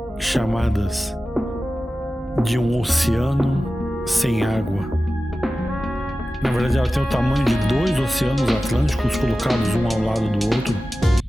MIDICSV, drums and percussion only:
0, 0, Header, 1, 2, 480
1, 0, Start_track
1, 0, Tempo, 508475
1, 807, Time_signature, 4, 2, 24, 8
1, 10577, End_track
2, 0, Start_track
2, 0, Title_t, "Drums"
2, 228, Note_on_c, 9, 42, 61
2, 323, Note_off_c, 9, 42, 0
2, 327, Note_on_c, 9, 38, 106
2, 422, Note_off_c, 9, 38, 0
2, 469, Note_on_c, 9, 42, 46
2, 563, Note_off_c, 9, 42, 0
2, 708, Note_on_c, 9, 42, 60
2, 803, Note_off_c, 9, 42, 0
2, 948, Note_on_c, 9, 42, 49
2, 1043, Note_off_c, 9, 42, 0
2, 1188, Note_on_c, 9, 42, 60
2, 1283, Note_off_c, 9, 42, 0
2, 1287, Note_on_c, 9, 38, 107
2, 1381, Note_off_c, 9, 38, 0
2, 1428, Note_on_c, 9, 42, 33
2, 1522, Note_off_c, 9, 42, 0
2, 1668, Note_on_c, 9, 42, 60
2, 1762, Note_off_c, 9, 42, 0
2, 1908, Note_on_c, 9, 42, 33
2, 2002, Note_off_c, 9, 42, 0
2, 2147, Note_on_c, 9, 42, 59
2, 2242, Note_off_c, 9, 42, 0
2, 2246, Note_on_c, 9, 38, 110
2, 2340, Note_off_c, 9, 38, 0
2, 2388, Note_on_c, 9, 42, 46
2, 2482, Note_off_c, 9, 42, 0
2, 2628, Note_on_c, 9, 42, 58
2, 2722, Note_off_c, 9, 42, 0
2, 2868, Note_on_c, 9, 42, 47
2, 2870, Note_on_c, 9, 63, 83
2, 2962, Note_off_c, 9, 42, 0
2, 2964, Note_off_c, 9, 63, 0
2, 2967, Note_on_c, 9, 60, 47
2, 3062, Note_off_c, 9, 60, 0
2, 3108, Note_on_c, 9, 42, 59
2, 3200, Note_on_c, 9, 63, 59
2, 3203, Note_off_c, 9, 42, 0
2, 3207, Note_on_c, 9, 38, 104
2, 3294, Note_off_c, 9, 63, 0
2, 3302, Note_off_c, 9, 38, 0
2, 3347, Note_on_c, 9, 64, 69
2, 3348, Note_on_c, 9, 42, 34
2, 3356, Note_on_c, 9, 60, 73
2, 3441, Note_off_c, 9, 64, 0
2, 3443, Note_off_c, 9, 42, 0
2, 3451, Note_off_c, 9, 60, 0
2, 3588, Note_on_c, 9, 42, 58
2, 3591, Note_on_c, 9, 63, 82
2, 3683, Note_off_c, 9, 42, 0
2, 3685, Note_off_c, 9, 63, 0
2, 3827, Note_on_c, 9, 60, 44
2, 3828, Note_on_c, 9, 42, 32
2, 3921, Note_off_c, 9, 60, 0
2, 3923, Note_off_c, 9, 42, 0
2, 3926, Note_on_c, 9, 63, 61
2, 4020, Note_off_c, 9, 63, 0
2, 4068, Note_on_c, 9, 42, 61
2, 4162, Note_off_c, 9, 42, 0
2, 4167, Note_on_c, 9, 38, 105
2, 4172, Note_on_c, 9, 60, 64
2, 4262, Note_off_c, 9, 38, 0
2, 4266, Note_off_c, 9, 60, 0
2, 4308, Note_on_c, 9, 42, 46
2, 4313, Note_on_c, 9, 63, 89
2, 4403, Note_off_c, 9, 42, 0
2, 4408, Note_off_c, 9, 63, 0
2, 4548, Note_on_c, 9, 42, 59
2, 4642, Note_on_c, 9, 60, 51
2, 4643, Note_off_c, 9, 42, 0
2, 4737, Note_off_c, 9, 60, 0
2, 4788, Note_on_c, 9, 42, 51
2, 4790, Note_on_c, 9, 63, 76
2, 4883, Note_off_c, 9, 42, 0
2, 4884, Note_off_c, 9, 63, 0
2, 5027, Note_on_c, 9, 60, 77
2, 5029, Note_on_c, 9, 42, 63
2, 5121, Note_off_c, 9, 60, 0
2, 5123, Note_off_c, 9, 42, 0
2, 5126, Note_on_c, 9, 63, 55
2, 5128, Note_on_c, 9, 38, 104
2, 5221, Note_off_c, 9, 63, 0
2, 5222, Note_off_c, 9, 38, 0
2, 5269, Note_on_c, 9, 42, 35
2, 5270, Note_on_c, 9, 64, 75
2, 5363, Note_off_c, 9, 42, 0
2, 5365, Note_off_c, 9, 64, 0
2, 5506, Note_on_c, 9, 60, 47
2, 5508, Note_on_c, 9, 63, 81
2, 5509, Note_on_c, 9, 42, 59
2, 5600, Note_off_c, 9, 60, 0
2, 5602, Note_off_c, 9, 63, 0
2, 5603, Note_off_c, 9, 42, 0
2, 5748, Note_on_c, 9, 42, 34
2, 5842, Note_off_c, 9, 42, 0
2, 5846, Note_on_c, 9, 60, 74
2, 5847, Note_on_c, 9, 63, 54
2, 5941, Note_off_c, 9, 60, 0
2, 5941, Note_off_c, 9, 63, 0
2, 5988, Note_on_c, 9, 42, 62
2, 6082, Note_off_c, 9, 42, 0
2, 6087, Note_on_c, 9, 38, 104
2, 6181, Note_off_c, 9, 38, 0
2, 6222, Note_on_c, 9, 63, 84
2, 6228, Note_on_c, 9, 42, 48
2, 6316, Note_off_c, 9, 63, 0
2, 6322, Note_off_c, 9, 42, 0
2, 6328, Note_on_c, 9, 60, 46
2, 6423, Note_off_c, 9, 60, 0
2, 6468, Note_on_c, 9, 42, 60
2, 6562, Note_off_c, 9, 42, 0
2, 6707, Note_on_c, 9, 63, 87
2, 6708, Note_on_c, 9, 42, 52
2, 6709, Note_on_c, 9, 60, 70
2, 6802, Note_off_c, 9, 42, 0
2, 6802, Note_off_c, 9, 63, 0
2, 6803, Note_off_c, 9, 60, 0
2, 6948, Note_on_c, 9, 42, 64
2, 7042, Note_off_c, 9, 42, 0
2, 7046, Note_on_c, 9, 63, 61
2, 7047, Note_on_c, 9, 38, 106
2, 7141, Note_off_c, 9, 38, 0
2, 7141, Note_off_c, 9, 63, 0
2, 7186, Note_on_c, 9, 60, 51
2, 7188, Note_on_c, 9, 42, 35
2, 7195, Note_on_c, 9, 64, 77
2, 7280, Note_off_c, 9, 60, 0
2, 7282, Note_off_c, 9, 42, 0
2, 7289, Note_off_c, 9, 64, 0
2, 7425, Note_on_c, 9, 63, 79
2, 7427, Note_on_c, 9, 42, 64
2, 7519, Note_off_c, 9, 63, 0
2, 7522, Note_off_c, 9, 42, 0
2, 7527, Note_on_c, 9, 60, 79
2, 7622, Note_off_c, 9, 60, 0
2, 7668, Note_on_c, 9, 42, 36
2, 7762, Note_off_c, 9, 42, 0
2, 7765, Note_on_c, 9, 63, 53
2, 7859, Note_off_c, 9, 63, 0
2, 7908, Note_on_c, 9, 42, 67
2, 8002, Note_off_c, 9, 42, 0
2, 8006, Note_on_c, 9, 60, 49
2, 8007, Note_on_c, 9, 38, 108
2, 8101, Note_off_c, 9, 38, 0
2, 8101, Note_off_c, 9, 60, 0
2, 8148, Note_on_c, 9, 42, 51
2, 8156, Note_on_c, 9, 63, 83
2, 8242, Note_off_c, 9, 42, 0
2, 8250, Note_off_c, 9, 63, 0
2, 8388, Note_on_c, 9, 42, 62
2, 8391, Note_on_c, 9, 60, 80
2, 8482, Note_off_c, 9, 42, 0
2, 8486, Note_off_c, 9, 60, 0
2, 8628, Note_on_c, 9, 42, 55
2, 8628, Note_on_c, 9, 63, 85
2, 8723, Note_off_c, 9, 42, 0
2, 8723, Note_off_c, 9, 63, 0
2, 8869, Note_on_c, 9, 42, 66
2, 8869, Note_on_c, 9, 60, 52
2, 8963, Note_off_c, 9, 42, 0
2, 8963, Note_off_c, 9, 60, 0
2, 8967, Note_on_c, 9, 63, 65
2, 8968, Note_on_c, 9, 38, 113
2, 9062, Note_off_c, 9, 38, 0
2, 9062, Note_off_c, 9, 63, 0
2, 9109, Note_on_c, 9, 42, 36
2, 9111, Note_on_c, 9, 64, 76
2, 9203, Note_off_c, 9, 42, 0
2, 9205, Note_off_c, 9, 64, 0
2, 9207, Note_on_c, 9, 60, 82
2, 9302, Note_off_c, 9, 60, 0
2, 9341, Note_on_c, 9, 63, 84
2, 9349, Note_on_c, 9, 42, 65
2, 9435, Note_off_c, 9, 63, 0
2, 9444, Note_off_c, 9, 42, 0
2, 9589, Note_on_c, 9, 42, 37
2, 9682, Note_on_c, 9, 63, 61
2, 9683, Note_off_c, 9, 42, 0
2, 9685, Note_on_c, 9, 60, 55
2, 9777, Note_off_c, 9, 63, 0
2, 9780, Note_off_c, 9, 60, 0
2, 9829, Note_on_c, 9, 42, 67
2, 9923, Note_off_c, 9, 42, 0
2, 9927, Note_on_c, 9, 38, 110
2, 10022, Note_off_c, 9, 38, 0
2, 10067, Note_on_c, 9, 63, 87
2, 10069, Note_on_c, 9, 42, 53
2, 10070, Note_on_c, 9, 60, 74
2, 10162, Note_off_c, 9, 63, 0
2, 10163, Note_off_c, 9, 42, 0
2, 10164, Note_off_c, 9, 60, 0
2, 10309, Note_on_c, 9, 42, 63
2, 10403, Note_off_c, 9, 42, 0
2, 10407, Note_on_c, 9, 36, 124
2, 10408, Note_on_c, 9, 49, 102
2, 10411, Note_on_c, 9, 42, 90
2, 10411, Note_on_c, 9, 54, 33
2, 10502, Note_off_c, 9, 36, 0
2, 10502, Note_off_c, 9, 49, 0
2, 10505, Note_off_c, 9, 42, 0
2, 10506, Note_off_c, 9, 54, 0
2, 10577, End_track
0, 0, End_of_file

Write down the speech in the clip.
chamadas de um oceano sem água. Na verdade, ela tem o tamanho de dois oceanos atlânticos colocados um ao lado do outro.